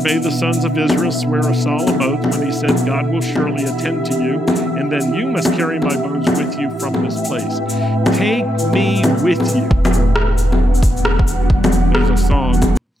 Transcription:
0.00 2.54 B2 medium
0.00 6.12 B3 medium
0.00 6.80 D4 medium
0.00 9.72 E4 medium
0.00 4.00 A4 medium
0.00 9.72 E5 medium
0.00 6.13 F#5 medium
0.00 shaker soft
0.08 shaker medium
0.22 shaker soft
0.53 shaker soft
0.89 low bongo medium
0.89 shaker soft
0.98 shaker soft
1.42 shaker soft
1.79 shaker soft
1.87 low bongo soft
1.87 shaker medium
2.01 shaker soft
2.24 low bongo soft
2.32 shaker soft
2.54 6.13 E3 medium
2.69 6.83 G4 medium
2.69 low bongo medium
2.69 shaker soft
2.77 shaker soft
3.22 shaker soft
3.36 low bongo soft
3.58 shaker soft
3.66 shaker soft
3.81 shaker soft
4.11 shaker soft
4.48 low bongo medium
4.48 shaker soft
4.56 shaker soft
5.01 shaker soft
5.37 shaker soft
5.45 low bongo soft
5.45 shaker soft
5.59 shaker soft
5.82 low bongo soft
5.90 shaker soft
6.13 9.71 A2 medium
6.26 9.71 A3 medium
6.26 low bongo medium
6.26 shaker soft
6.35 shaker soft
6.49 9.71 C4 medium
6.49 11.17 B4 medium
6.49 9.71 G5 medium
6.80 shaker soft
6.94 low bongo soft
7.17 shaker soft
7.25 shaker soft
7.39 shaker soft
7.69 shaker soft
8.06 low bongo medium
8.06 shaker soft
8.14 shaker soft
8.59 shaker soft
8.73 low bongo soft
8.96 shaker soft
9.04 low bongo medium
9.04 shaker medium
9.18 shaker soft
9.40 low bongo soft
9.48 shaker medium
9.70 12.77 E1 medium
9.70 12.77 E3 medium
9.70 12.77 F#4 medium
9.70 12.77 F#5 medium
9.70 kick loud
9.80 12.77 B3 medium
9.80 12.77 D4 medium
9.84 12.77 F#5 medium
9.84 low bongo medium
9.84 shaker soft
9.93 shaker medium
10.12 12.77 G3 medium
10.12 cross-stick loud
10.38 shaker medium
10.52 low bongo soft
10.75 shaker soft
10.83 kick loud
10.83 shaker medium
10.97 shaker soft
11.05 cross-stick loud
11.19 kick loud
11.28 shaker medium
11.50 kick loud
11.64 low bongo medium
11.64 shaker soft
11.72 shaker medium
11.95 cross-stick loud
12.17 shaker medium
12.31 kick medium
12.54 shaker soft
12.62 kick medium
12.62 low bongo medium
12.62 shaker medium

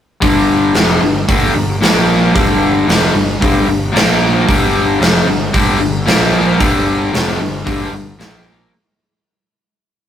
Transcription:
0.21 0.71 G1 medium
0.21 0.73 G2 medium
0.21 0.74 D3 loud
0.21 0.74 G3 loud
0.21 kick loud
0.21 open hi-hat medium
0.74 1.00 F1 medium
0.74 1.00 F2 medium
0.74 1.00 C3 loud
0.74 1.01 F3 loud
0.74 snare loud
0.74 open hi-hat medium
1.01 1.26 G1 medium
1.01 1.22 G2 medium
1.01 1.23 D3 medium
1.28 1.53 G1 medium
1.28 1.53 G2 medium
1.28 1.53 D3 loud
1.28 1.54 G3 medium
1.28 kick loud
1.28 open hi-hat medium
1.54 1.79 G1 medium
1.54 1.76 G2 medium
1.54 1.76 D3 medium
1.81 2.30 A#1 loud
1.81 2.33 A#2 medium
1.81 2.33 F3 medium
1.81 2.34 A#3 loud
1.81 snare loud
1.81 open hi-hat medium
2.33 2.84 G1 medium
2.33 2.86 G2 medium
2.33 2.86 D3 loud
2.33 2.86 G3 medium
2.33 kick loud
2.33 open hi-hat medium
2.87 3.12 F1 medium
2.87 3.13 F2 medium
2.87 3.14 C3 loud
2.87 3.14 F3 loud
2.87 snare loud
2.87 open hi-hat medium
3.14 3.39 G1 medium
3.14 3.35 G2 medium
3.14 3.36 D3 medium
3.40 3.66 G1 medium
3.40 3.66 G2 medium
3.40 3.66 D3 medium
3.40 3.67 G3 loud
3.40 kick loud
3.40 open hi-hat medium
3.67 3.92 G1 medium
3.67 3.89 G2 medium
3.67 3.89 D3 medium
3.92 4.43 A#1 medium
3.92 4.45 A#2 medium
3.92 4.46 F3 loud
3.92 4.46 A#3 loud
3.92 open hi-hat medium
3.97 snare loud
4.47 4.98 G1 medium
4.47 4.99 G2 medium
4.47 4.99 D3 medium
4.47 5.00 G3 loud
4.47 kick loud
4.47 open hi-hat medium
5.00 5.26 F1 medium
5.00 5.26 F2 medium
5.00 5.26 C3 medium
5.00 5.26 F3 medium
5.00 snare loud
5.00 open hi-hat medium
5.27 5.52 G1 medium
5.27 5.48 G2 medium
5.27 5.49 D3 medium
5.53 5.79 G1 medium
5.53 5.77 G2 medium
5.53 5.78 D3 loud
5.53 5.79 G3 loud
5.53 kick loud
5.53 open hi-hat medium
5.79 6.05 G1 medium
5.79 6.01 G2 medium
5.79 6.01 D3 medium
6.06 6.56 A#1 medium
6.06 6.59 A#2 medium
6.06 6.59 F3 medium
6.06 6.59 A#3 loud
6.06 snare loud
6.06 open hi-hat medium
6.59 7.10 G1 medium
6.59 7.12 G2 medium
6.59 7.12 D3 loud
6.59 7.12 G3 loud
6.59 kick loud
6.59 open hi-hat medium
7.13 7.38 F1 medium
7.13 7.39 F2 medium
7.13 7.39 C3 medium
7.13 7.39 F3 loud
7.13 snare loud
7.13 open hi-hat medium
7.40 7.65 G1 medium
7.40 7.61 G2 medium
7.40 7.61 D3 medium
7.65 7.91 G1 medium
7.65 7.91 G2 loud
7.65 7.91 D3 medium
7.65 7.92 G3 medium
7.65 kick loud
7.65 open hi-hat medium
7.92 8.17 G1 medium
7.92 8.14 G2 medium
7.92 8.14 D3 medium
8.19 8.68 A#1 medium
8.19 8.71 A#2 medium
8.19 8.72 F3 medium
8.19 8.71 A#3 loud
8.19 snare loud
8.19 open hi-hat medium

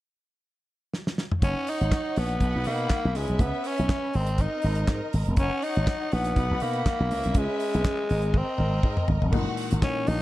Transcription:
0.94 snare medium
1.07 snare medium
1.18 snare medium
1.31 mid tom medium
1.42 1.53 F#1 medium
1.42 1.71 C#4 loud
1.42 2.39 D#4 medium
1.42 2.39 C#5 medium
1.42 2.39 F#5 medium
1.42 kick loud
1.42 closed hi-hat medium
1.67 2.20 D#4 medium
1.67 open hi-hat medium
1.81 1.90 G#1 medium
1.81 closed hi-hat soft
1.92 kick loud
1.92 snare loud
1.92 clap medium
1.92 closed hi-hat soft
2.16 2.37 A#1 medium
2.16 2.69 B3 loud
2.16 open hi-hat medium
2.29 closed hi-hat soft
2.40 2.52 B1 medium
2.40 3.14 D#4 medium
2.40 3.14 F#5 medium
2.40 3.14 B5 medium
2.40 kick medium
2.40 closed hi-hat soft
2.55 2.64 B1 medium
2.64 2.86 B2 medium
2.64 3.18 A#3 medium
2.64 open hi-hat medium
2.78 closed hi-hat soft
2.90 kick medium
2.90 snare medium
2.90 clap medium
2.90 closed hi-hat medium
3.05 3.16 B1 medium
3.14 3.27 C#2 medium
3.14 3.42 G#3 medium
3.14 4.12 C#4 medium
3.14 4.12 B4 medium
3.14 4.12 E5 medium
3.14 snare soft
3.14 open hi-hat medium
3.28 3.38 B1 medium
3.28 closed hi-hat soft
3.39 3.51 C#2 medium
3.39 3.68 B3 medium
3.39 kick medium
3.39 closed hi-hat medium
3.64 4.17 C#4 medium
3.64 open hi-hat medium
3.78 3.88 B1 medium
3.78 closed hi-hat soft
3.89 kick medium
3.89 snare loud
3.89 clap medium
3.89 closed hi-hat medium
4.13 4.46 G#1 medium
4.13 5.34 C4 medium
4.13 4.43 C4 medium
4.13 5.35 A#4 medium
4.13 5.35 D#5 medium
4.13 open hi-hat medium
4.26 closed hi-hat soft
4.38 5.14 D#4 medium
4.38 kick medium
4.38 closed hi-hat medium
4.62 4.84 G#1 medium
4.62 open hi-hat medium
4.75 closed hi-hat soft
4.88 4.99 G#2 medium
4.88 kick medium
4.88 snare medium
4.88 clap medium
4.88 closed hi-hat soft
5.13 5.24 G#1 medium
5.13 open hi-hat medium
5.26 5.37 E1 medium
5.26 closed hi-hat soft
5.37 5.48 F#1 medium
5.37 5.65 C#4 loud
5.37 6.35 D#4 medium
5.37 6.35 C#5 medium
5.37 6.35 F#5 medium
5.37 kick loud
5.37 closed hi-hat medium
5.62 6.15 D#4 loud
5.62 open hi-hat medium
5.76 5.85 G#1 medium
5.76 closed hi-hat soft
5.87 kick medium
5.87 snare loud
5.87 clap medium
5.87 closed hi-hat medium
6.12 6.32 A#1 medium
6.12 6.64 B3 medium
6.12 open hi-hat medium
6.24 closed hi-hat soft
6.36 6.48 B1 medium
6.36 7.09 D#4 medium
6.36 7.09 F#5 medium
6.36 7.09 B5 medium
6.36 kick medium
6.36 closed hi-hat medium
6.51 6.59 B1 medium
6.60 6.82 B2 loud
6.60 7.39 A#3 loud
6.60 open hi-hat medium
6.73 closed hi-hat soft
6.86 kick medium
6.86 snare medium
6.86 clap medium
6.86 closed hi-hat soft
7.00 7.12 B1 medium
7.11 7.22 C#2 medium
7.11 8.08 C#4 medium
7.11 8.08 B4 medium
7.11 8.08 E5 medium
7.11 open hi-hat medium
7.24 7.34 B1 medium
7.24 closed hi-hat soft
7.34 7.46 C#2 medium
7.34 8.39 G#3 loud
7.34 kick loud
7.34 closed hi-hat medium
7.60 open hi-hat medium
7.73 7.83 B1 medium
7.73 closed hi-hat soft
7.85 kick loud
7.85 snare loud
7.85 clap medium
7.85 closed hi-hat medium
8.09 8.41 G#1 medium
8.09 9.30 C4 medium
8.09 9.30 A#4 medium
8.09 9.30 D#5 medium
8.09 open hi-hat medium
8.22 closed hi-hat soft
8.34 9.10 C4 medium
8.34 kick medium
8.34 high tom soft
8.58 8.79 G#1 medium
8.58 mid tom medium
8.83 8.95 G#2 medium
8.83 kick medium
8.97 mid tom medium
9.08 9.20 G#1 medium
9.08 floor tom medium
9.22 9.31 E1 medium
9.22 floor tom medium
9.32 9.44 F#1 medium
9.32 9.74 A#2 loud
9.32 9.75 E3 medium
9.32 9.75 G#3 medium
9.32 9.75 D#4 medium
9.32 10.05 F#4 medium
9.32 10.05 F#5 medium
9.32 kick loud
9.32 crash medium
9.57 open hi-hat medium
9.71 9.81 G#1 medium
9.71 closed hi-hat soft
9.82 10.21 A#2 medium
9.82 10.21 E3 medium
9.82 10.21 G#3 medium
9.82 10.10 C#4 loud
9.82 10.21 D#4 medium
9.82 kick loud
9.82 snare loud
9.82 clap medium
9.82 closed hi-hat soft
10.07 10.21 A#1 medium
10.07 10.21 D#4 loud
10.07 open hi-hat medium

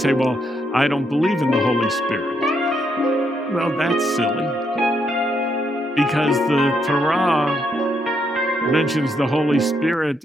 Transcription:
0.00 1.54 A#3 medium
0.00 0.02 D#4 medium
0.00 1.48 D#4 medium
0.00 0.03 F#4 medium
0.00 1.49 F#4 medium
0.00 0.05 G#4 medium
0.00 0.07 C5 loud
0.00 0.30 C5 medium
0.05 1.50 G#4 medium
0.05 1.50 C5 medium
1.23 1.53 A#4 medium
1.48 2.36 C#4 loud
1.48 2.37 D#4 medium
1.48 2.38 F4 medium
1.53 2.38 G#4 medium
1.53 1.82 C5 loud
1.53 2.39 C#5 loud
1.82 2.42 C#5 medium
2.39 2.96 C#4 medium
2.39 2.97 D#4 medium
2.39 2.97 F4 medium
2.39 2.98 G#4 medium
2.39 2.98 D#5 medium
2.39 2.71 F5 loud
2.72 3.27 D#5 medium
2.97 3.85 C#4 loud
2.97 3.86 D#4 medium
2.97 3.86 F4 medium
3.02 3.87 G#4 medium
3.02 3.88 C5 loud
3.61 3.91 C#5 medium
3.86 4.74 A#3 medium
3.86 4.75 C#4 medium
3.86 4.75 F4 medium
3.86 4.19 D#5 loud
3.91 4.76 G#4 medium
3.91 4.77 C5 medium
4.19 4.78 F5 medium
4.75 6.22 A#3 medium
4.75 6.23 C#4 medium
4.75 6.24 F4 medium
4.75 5.06 G#5 loud
4.81 6.25 G#4 medium
4.81 6.26 C5 loud
5.08 5.64 F5 medium
5.98 6.27 G#4 medium
6.24 7.12 A#3 medium
6.24 7.12 D#4 medium
6.24 7.13 F4 medium
6.24 6.58 A#4 loud
6.29 7.14 F#4 medium
6.29 7.15 C#5 loud
6.58 6.87 C5 loud
6.87 7.46 C#5 loud
7.15 7.71 A#3 medium
7.15 7.72 D#4 medium
7.15 7.73 F4 medium
7.15 7.73 F#4 medium
7.15 7.73 F5 medium
7.47 8.06 C#5 loud
7.72 8.60 A#3 medium
7.72 8.61 D#4 medium
7.72 8.62 F4 medium
7.78 8.63 F#4 medium
7.78 8.63 C#5 loud
8.06 8.36 A#4 loud
8.36 9.93 C5 loud
8.61 9.49 A#3 medium
8.61 9.50 D#4 medium
8.61 9.51 F#4 medium
8.67 9.52 G#4 medium
8.67 9.52 C5 loud
9.51 9.93 A#3 medium
9.51 9.93 D#4 medium
9.51 9.93 F#4 medium
9.56 9.93 G#4 medium
9.56 9.93 C5 loud

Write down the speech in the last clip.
say, Well, I don't believe in the Holy Spirit. Well, that's silly because the Torah mentions the Holy Spirit